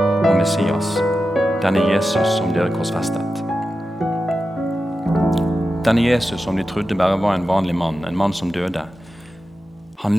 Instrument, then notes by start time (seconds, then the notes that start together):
grand piano
Already playing: G#2 B4 D5
0.22 E3 B4 E5
0.59 G#3
0.96 B4
1.36 B3 C#5
1.75 G#3 D5
2.15 A2 E4 F#4 C#5
2.56 E3
3.00 C#4
3.49 G#5
4.00 E3 F#5
4.28 E5
4.57 C#4
5.06 A1 E2
5.12 F#3 A3 A4
5.19 C#4 E4